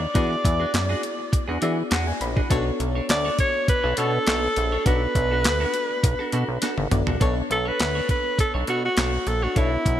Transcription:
Already playing: fm electric piano B3 D4 F#4 A4, alto saxophone D5
0.01 muted clean electric guitar stroke
0.14 analog synth bass E2, fm electric piano B3 E4 F#4 G#4 D5, clean electric guitar D4 F#4 G#4, kick, closed hi-hat
0.31 muted clean electric guitar stroke
0.44 analog synth bass E2, muted clean electric guitar stroke, kick, closed hi-hat
0.60 clean electric guitar D4 F#4 G#4
0.74 analog synth bass F#2, snare, clap, closed hi-hat
0.89 clean electric guitar D4 F#4 G#4
1.03 muted clean electric guitar stroke, closed hi-hat
1.19 muted clean electric guitar stroke
1.32 muted clean electric guitar stroke, kick, closed hi-hat
1.48 analog synth bass E2, clean electric guitar D4 F#4 G#4
1.61 analog synth bass E3, fm electric piano B3 E4 F#4 G#4 D5 E5, clean electric guitar D4 F#4 G#4, closed hi-hat
1.77 muted clean electric guitar stroke
1.91 analog synth bass E2, clean electric guitar D4 F#4 G#4, fm electric piano F#5, snare, clap, closed hi-hat
2.07 fm electric piano G#5, muted clean electric guitar stroke
2.20 analog synth bass A#1, fm electric piano B5, muted clean electric guitar stroke, closed hi-hat
2.36 clean electric guitar D4 F#4 G#4, kick
2.50 analog synth bass B1, fm electric piano B3 D4 F#4 A4 C#5, clean electric guitar D4 A4 C#5, kick, closed hi-hat
2.66 muted clean electric guitar stroke
2.80 analog synth bass B1, muted clean electric guitar stroke, closed hi-hat
2.95 clean electric guitar D4 A4 C#5
3.09 analog synth bass D2, alto saxophone D5, muted clean electric guitar stroke, snare, clap, closed hi-hat
3.25 clean electric guitar D4 A4 C#5
3.39 alto saxophone C#5, muted clean electric guitar stroke, kick, closed hi-hat
3.54 muted clean electric guitar stroke
3.68 alto saxophone B4, muted clean electric guitar stroke, kick, closed hi-hat
3.84 analog synth bass B1, clean electric guitar D4 A4 C#5
3.97 analog synth bass B2, fm electric piano B3 C#4 F#4 A4 C#5, clean electric guitar D4 A4 C#5, alto saxophone A4, closed hi-hat
4.04 fm electric piano D4
4.13 muted clean electric guitar stroke
4.27 analog synth bass B1, clean electric guitar D4 A4 C#5, snare, clap, closed hi-hat
4.43 muted clean electric guitar stroke
4.56 analog synth bass A#1, muted clean electric guitar stroke, closed hi-hat
4.72 clean electric guitar D4 A4 C#5
4.85 analog synth bass B1, fm electric piano B3 D4 F#4 A4 D5, clean electric guitar D4 F#4 A4, alto saxophone B4, kick, closed hi-hat
5.15 analog synth bass B1, muted clean electric guitar stroke, kick, closed hi-hat
5.31 clean electric guitar D4 F#4 A4
5.44 analog synth bass D2, muted clean electric guitar stroke, snare, clap, closed hi-hat
5.60 clean electric guitar D4 F#4 A4
5.74 muted clean electric guitar stroke, closed hi-hat
5.89 muted clean electric guitar stroke
6.03 analog synth bass B1, muted clean electric guitar stroke, kick, closed hi-hat
6.19 clean electric guitar D4 F#4 A4
6.32 analog synth bass B2, clean electric guitar D4 F#4 A4, closed hi-hat
6.48 analog synth bass B1, muted clean electric guitar stroke
6.62 clean electric guitar D4 F#4 A4, snare, closed hi-hat
6.78 analog synth bass G#1, muted clean electric guitar stroke, high tom
6.91 analog synth bass A1, fm electric piano B3 D4 F#4 A4 D5, muted clean electric guitar stroke, closed hi-hat, mid tom
7.07 analog synth bass A#1, clean electric guitar D4 F#4 A4, floor tom
7.20 analog synth bass B1, fm electric piano B3 D4 A4 C#5, clean electric guitar D4 A4 C#5, kick, closed hi-hat
7.36 muted clean electric guitar stroke
7.50 analog synth bass B1, alto saxophone A4, muted clean electric guitar stroke, closed hi-hat
7.65 clean electric guitar D4 A4 C#5, alto saxophone B4
7.80 analog synth bass D2, snare, clap, closed hi-hat
7.95 clean electric guitar D4 A4 C#5
8.09 alto saxophone B4, muted clean electric guitar stroke, kick, closed hi-hat
8.24 muted clean electric guitar stroke
8.39 alto saxophone A4, muted clean electric guitar stroke, kick, closed hi-hat
8.54 analog synth bass B1, clean electric guitar D4 A4 C#5
8.67 analog synth bass B2, clean electric guitar D4 A4 C#5, alto saxophone F#4, closed hi-hat
8.84 alto saxophone F#4, muted clean electric guitar stroke
8.97 analog synth bass B1, clean electric guitar D4 A4 C#5, snare, clap, closed hi-hat
9.13 muted clean electric guitar stroke
9.26 analog synth bass A#1, alto saxophone A4, muted clean electric guitar stroke, closed hi-hat
9.42 clean electric guitar D4 A4 C#5, alto saxophone F#4
9.55 analog synth bass B1, fm electric piano B3 D4 A4 C#5, clean electric guitar D4 A4 C#5, alto saxophone E4, kick, closed hi-hat
9.71 muted clean electric guitar stroke
9.85 analog synth bass B1, muted clean electric guitar stroke, kick, closed hi-hat

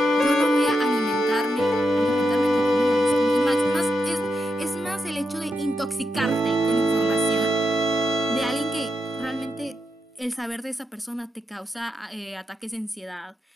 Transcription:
Already playing: steel-string acoustic guitar F#3 D4 F#4 A4, viola D4, fiddle B4
0.20 steel-string acoustic guitar A4, fiddle C#5
0.42 fiddle B4
0.67 steel-string acoustic guitar F#4, fiddle A4
1.13 steel-string acoustic guitar A4
1.59 steel-string acoustic guitar G2, viola D4, fiddle B4
1.72 fiddle A4 B4
2.08 steel-string acoustic guitar B3
2.58 steel-string acoustic guitar G4
3.11 steel-string acoustic guitar D4
3.65 steel-string acoustic guitar G3
4.24 steel-string acoustic guitar G4
4.85 steel-string acoustic guitar D4
5.52 steel-string acoustic guitar G4
6.14 steel-string acoustic guitar A2
6.19 steel-string acoustic guitar E3 A3, viola C#4, fiddle E5
6.27 steel-string acoustic guitar C#4
6.31 steel-string acoustic guitar A4

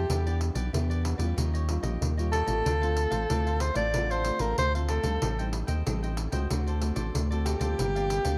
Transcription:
Already playing: soprano saxophone G4
0.10 analog synth bass E2, nylon-string guitar E3 B3 D4 G4, cavaquinho E4 G4 B4 D5, pandeiro
0.26 nylon-string guitar B3 D4 G4, cavaquinho G4 B4 D5, pandeiro
0.40 muted cavaquinho stroke, pandeiro
0.55 analog synth bass B1, cavaquinho G4 B4 D5, pandeiro
0.73 analog synth bass E2, nylon-string guitar B2 B3 D4 G4, cavaquinho E4 G4 D5, pandeiro
0.90 cavaquinho G4 B4 D5, pandeiro
1.04 muted cavaquinho stroke, pandeiro
1.18 analog synth bass E2, nylon-string guitar G3 C#4 F4, cavaquinho G4 B4 D5, pandeiro
1.37 analog synth bass D#2, nylon-string guitar D#3, cavaquinho D#4 G4 C#5 D#5, pandeiro
1.53 cavaquinho G4 C#5 D#5, pandeiro
1.68 nylon-string guitar G3 C#4 F4, pandeiro
1.83 analog synth bass A#1, cavaquinho G4 C#5 D#5, pandeiro
2.01 analog synth bass D#2, nylon-string guitar A#2, pandeiro
2.17 nylon-string guitar G3 C#4 F4, cavaquinho G4 C#5 D#5, pandeiro
2.31 cavaquinho D#4 G4 C#5 D#5, soprano saxophone A4, pandeiro
2.46 analog synth bass A1, nylon-string guitar A3 C4 F4, cavaquinho G4 C#5 D#5, pandeiro
2.65 analog synth bass D2, nylon-string guitar D3, cavaquinho D4 A4 C5 F5, pandeiro
2.81 nylon-string guitar A3 C4 F4, cavaquinho A4 C5 F5, pandeiro
2.96 muted cavaquinho stroke, pandeiro
3.10 analog synth bass A1, cavaquinho A4 C5 F5, pandeiro
3.29 analog synth bass D2, nylon-string guitar A2 A3 C4 F4, cavaquinho D4 A4 C5 F5, pandeiro
3.46 cavaquinho A4 C5 F5, pandeiro
3.60 soprano saxophone C5, muted cavaquinho stroke, pandeiro
3.74 analog synth bass A1, nylon-string guitar A3 C4 F4, cavaquinho A4 C5 F5, soprano saxophone D5, pandeiro
3.93 nylon-string guitar D3 A3 C4 F4, cavaquinho D4 A4 C5 F5, pandeiro
4.10 cavaquinho A4 C5 F5, soprano saxophone C5, pandeiro
4.25 nylon-string guitar A3 C4 F4, pandeiro
4.39 analog synth bass A1, cavaquinho A4 C5 F5, soprano saxophone A#4, pandeiro
4.58 analog synth bass D2, nylon-string guitar A2, soprano saxophone C5, pandeiro
4.75 nylon-string guitar A3 C4 F4, cavaquinho A4 C5 F5, pandeiro
4.88 cavaquinho D4 A4 C5 F5, soprano saxophone A4, pandeiro
5.03 analog synth bass D2, nylon-string guitar G3 C4 D#4, cavaquinho A4 C5 F5, pandeiro
5.21 analog synth bass A1, nylon-string guitar A2, cavaquinho A4 C5 D#5 G5, pandeiro
5.39 nylon-string guitar G3 C4 D#4, cavaquinho C5 D#5 G5, pandeiro
5.53 muted cavaquinho stroke, pandeiro
5.67 analog synth bass D#2, cavaquinho C5 D#5 G5, pandeiro
5.86 analog synth bass A1, nylon-string guitar A2 G3 C4 D#4, cavaquinho A4 C5 D#5 G5, pandeiro
6.03 cavaquinho C5 D#5 G5, pandeiro
6.17 muted cavaquinho stroke, pandeiro
6.32 analog synth bass C#2, nylon-string guitar A3 C4 F#4, cavaquinho C5 D#5 G5, pandeiro
6.50 analog synth bass D2, nylon-string guitar D3, cavaquinho F#4 A4 C5 D5, pandeiro
6.67 cavaquinho A4 C5 D5, pandeiro
6.81 nylon-string guitar A3 C4 F#4, pandeiro
6.95 analog synth bass A1, cavaquinho A4 C5 D5, pandeiro
7.14 analog synth bass D2, nylon-string guitar A2, pandeiro
7.31 nylon-string guitar A3 C4 F#4, cavaquinho A4 C5 D5, pandeiro
7.45 cavaquinho F#4 A4 C5, soprano saxophone G4, pandeiro
7.59 analog synth bass D2, nylon-string guitar F3 A#3 C4, cavaquinho A4 C5 D5, pandeiro
7.78 analog synth bass G1, nylon-string guitar G2, cavaquinho G4 A#4 D5 F5, pandeiro
7.95 nylon-string guitar F3 A#3 C4, cavaquinho A#4 D5 F5, pandeiro
8.10 muted cavaquinho stroke, pandeiro
8.24 analog synth bass D2, cavaquinho A#4 D5 F5, pandeiro

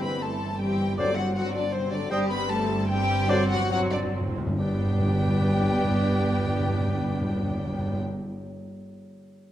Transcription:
Already playing: double bass section G1, cello section G2, viola section E3 C4
0.02 french horn section B3, violin section B4 B5, flute B5
0.22 french horn section A3, violin section A4 A5, flute A5
0.59 viola section E3 C4, french horn section G3, violin section G4 G5, flute G5
0.97 timpani G2, french horn section D3, bassoon F#3, viola section F#3 C4, violin section D4 D5, clarinet C5, flute D5, oboe D5
1.16 french horn section F#3, violin section F#4 F#5, flute F#5
1.35 french horn section F#3, viola section F#3 C4, violin section F#4 F#5, flute F#5
1.53 french horn section D3, violin section D4 D5, flute D5
1.72 french horn section C3, viola section F#3 C4, violin section C4 C5, flute C5
1.90 french horn section D3, violin section D4 D5, flute D5
2.10 double bass section G1, cello section G2, french horn section G3, bassoon G3, viola section G3 C4, violin section G4 G5, clarinet C5, oboe D#5, flute G5
2.29 french horn section B3, violin section B4 B5, flute B5
2.49 french horn section A3, violin section A4 A5, flute A5
2.89 french horn section G3, viola section G3 C4, violin section G4 G5, flute G5
3.28 timpani G2, french horn section D3, bassoon F#3, viola section F#3 C4, violin section D4 D5, clarinet C5, flute D5, oboe D5
3.46 timpani G2, french horn section F#3, violin section F#5, flute F#5
3.50 violin section F#4
3.55 timpani G2
3.63 timpani G2
3.69 timpani G2, french horn section F#3, viola section F#3 C4, violin section F#4 F#5, flute F#5
3.79 timpani G2
3.90 french horn section D3, violin section D4 D5, flute D5
3.95 timpani G2
4.04 timpani G2
4.12 timpani G2
4.21 timpani G2
4.29 timpani G2
4.38 timpani G2
4.47 timpani G2
4.58 double bass section G1, timpani G2, cello section G2, bassoon G3, french horn section G3, viola section B3 D4, violin section G4 G5, clarinet B4, oboe D5, flute G5
4.66 timpani G2
4.72 timpani G2
4.79 timpani G2
4.86 timpani G2
4.93 timpani G2
4.99 timpani G2
5.06 timpani G2
5.13 timpani G2
5.19 timpani G2
5.27 timpani G2
5.34 timpani G2
5.41 timpani G2
5.48 timpani G2
5.55 timpani G2
5.62 timpani G2
5.69 timpani G2
5.76 timpani G2
5.84 timpani G2
5.91 timpani G2
5.98 timpani G2
6.05 timpani G2
6.12 timpani G2
6.19 timpani G2
6.26 timpani G2
6.32 timpani G2
6.39 timpani G2
6.46 timpani G2
6.53 timpani G2
6.60 timpani G2
6.67 timpani G2
6.73 timpani G2
6.80 timpani G2
6.87 timpani G2
6.94 timpani G2
7.01 timpani G2
7.08 timpani G2
7.15 timpani G2
7.21 timpani G2
7.28 timpani G2
7.35 timpani G2
7.43 timpani G2
7.50 timpani G2
7.57 timpani G2
7.65 timpani G2
7.72 timpani G2
7.79 timpani G2
7.86 timpani G2
7.93 timpani G2
8.00 timpani G2

